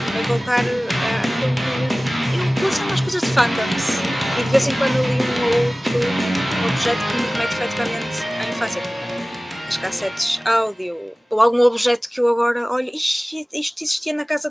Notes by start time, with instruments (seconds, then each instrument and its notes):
0.08 picked electric bass G1, distorted electric guitar G2, kick
0.24 picked electric bass C1, distorted electric guitar C2, kick, crash
0.57 picked electric bass C1, distorted electric guitar C2, snare, crash
0.90 picked electric bass C1, distorted electric guitar C2, kick, crash
1.08 picked electric bass C1, distorted electric guitar C2
1.23 picked electric bass D#1, distorted electric guitar D#2, snare, crash
1.41 picked electric bass C1, distorted electric guitar C2
1.57 picked electric bass C1, distorted electric guitar C2, kick, crash
1.74 picked electric bass C1, distorted electric guitar C2
1.90 picked electric bass C1, distorted electric guitar C2, snare, crash
2.07 picked electric bass D#1, distorted electric guitar D#2, kick
2.23 picked electric bass C1, distorted electric guitar C2, crash
2.40 picked electric bass C1, distorted electric guitar C2
2.56 picked electric bass C1, distorted electric guitar C2, snare, crash
2.73 picked electric bass G1, distorted electric guitar G2, kick
2.89 picked electric bass C1, distorted electric guitar C2, kick, crash
3.22 picked electric bass C1, distorted electric guitar C2, snare, crash
3.39 picked electric bass F#1, distorted electric guitar F#2, kick
3.55 crash
3.72 picked electric bass C1, distorted electric guitar C2, kick
3.88 picked electric bass F#1, distorted electric guitar F#2, snare, crash
4.05 picked electric bass C1, distorted electric guitar C2, kick
4.21 picked electric bass C1, distorted electric guitar C2, kick, crash
4.39 picked electric bass C1, distorted electric guitar C2
4.54 picked electric bass C1, distorted electric guitar C2, snare, crash
4.70 picked electric bass D#1, distorted electric guitar D#2, kick
4.87 picked electric bass C1, distorted electric guitar C2, crash
5.03 picked electric bass C1, distorted electric guitar C2
5.19 picked electric bass C1, distorted electric guitar C2, snare, crash
5.36 picked electric bass G1, distorted electric guitar G2, kick
5.52 picked electric bass C1, distorted electric guitar C2, kick, crash
5.86 picked electric bass C1, distorted electric guitar C2, snare, crash
6.02 picked electric bass F#1, distorted electric guitar F#2, kick
6.19 snare
6.35 picked electric bass C1, distorted electric guitar C2, kick
6.51 picked electric bass F#1, distorted electric guitar F#2, mid tom
6.68 picked electric bass C1, distorted electric guitar C2, floor tom
6.85 picked electric bass G#1, distorted electric guitar G#2 D#3 G#3, lead electric guitar G#4, kick, ride bell
7.02 picked electric bass G#1
7.10 lead electric guitar C5, kick
7.18 picked electric bass F1, snare, ride bell
7.35 distorted electric guitar G#2 D#3 G#3, lead electric guitar A#4, kick
7.52 picked electric bass G#1, lead electric guitar C5, kick, ride bell
7.69 picked electric bass G#2
7.77 kick
7.84 picked electric bass D#2, distorted electric guitar G#2 D#3 G#3, lead electric guitar C5, snare, ride bell
8.02 picked electric bass D#2, kick
8.18 picked electric bass A#1, distorted electric guitar A#2 F3 A#3, lead electric guitar D#5, kick, ride bell
8.36 picked electric bass A#1
8.43 kick
8.52 picked electric bass G#1, lead electric guitar C#5, snare, ride bell
8.67 distorted electric guitar A#2 F3 A#3, kick
8.85 picked electric bass A#1, kick, ride bell
9.01 picked electric bass A#2
9.10 kick
9.16 picked electric bass F2, distorted electric guitar A#2 F3 A#3, snare, ride bell
9.34 picked electric bass F2, kick
9.49 picked electric bass D#1, distorted electric guitar D#2 A#2 D#3, lead electric guitar A#4, kick, ride bell
9.68 picked electric bass D#1
9.76 lead electric guitar C5, kick
9.84 picked electric bass C#1, snare, ride bell
10.00 distorted electric guitar D#2 A#2 D#3, lead electric guitar A#4, kick
10.17 picked electric bass D#1, lead electric guitar F5, kick, ride bell
10.35 picked electric bass D#2, lead electric guitar D#5
10.42 kick
10.49 picked electric bass A#1, distorted electric guitar D#2 A#2 D#3, snare, ride bell
10.67 picked electric bass A#1, kick
10.71 lead electric guitar C5
10.82 picked electric bass C1, distorted electric guitar C2 G2 C3, kick, ride bell
11.00 picked electric bass C1
11.08 kick
11.16 picked electric bass A#1, snare, ride bell
11.33 distorted electric guitar C2 G2 C3, kick
11.49 picked electric bass C1, kick, ride bell
11.66 picked electric bass C2
11.74 kick
11.82 picked electric bass G1, distorted electric guitar C2 G2 C3, snare
11.99 picked electric bass G1, floor tom